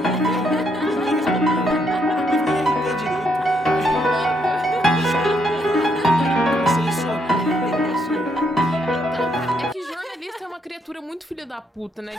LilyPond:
<<
  \new Staff \with { instrumentName = "Grand piano" } { \time 2/4 \key b \major \tempo 4 = 99 << { \tuplet 3/2 { r8 b''4 } r4 | \tuplet 3/2 { r8 b''4 } r4 | \tuplet 3/2 { r8 b''4 } r4 | \key e \major \tuplet 3/2 { r8 a''4 } r4 |
gis''8 r4. | bes''8 r8 b''8 r8 | b''8 r4. | b''8 r4. | } \\ { \tuplet 3/2 { gis''4 dis''8 gis''8 gis'8 gis''8 } | \tuplet 3/2 { fis''4 dis''8 fis''8 fis'8 fis''8 } | \tuplet 3/2 { fis''4 b'8 fis''8 fis'8 fis''8 } | \tuplet 3/2 { fis''4 b'8 fis''8 fis'8 fis''8 } |
\tuplet 3/2 { r8 b'8 gis'8 gis''8 gis'8 gis''8 } | \tuplet 3/2 { r8 g''8 cis''8 r8 gis''8 e''8 } | \tuplet 3/2 { r8 fis''8 dis''8 b''8 b'8 b''8 } | r16 e''16 b'16 e''16 b'16 gis''16 b''16 gis''16 | } >> }
  \new Staff \with { instrumentName = "Grand piano" } { \time 2/4 \key b \major b,,16 dis'16 b16 dis'8 dis'16 cis'16 dis'16 | b,,16 dis'16 b16 dis'8 dis'16 cis'16 dis'16 | dis,8 b8 r4 | \key e \major dis,8 b8 r4 |
e,8 b8 r8 dis'16 r16 | e,16 cis'16 bes16 cis'16 e,8 b8 | b,,16 dis'16 b16 dis'8 dis'16 cis'16 dis'16 | e,8 b8 b16 b,8 b16 | }
>>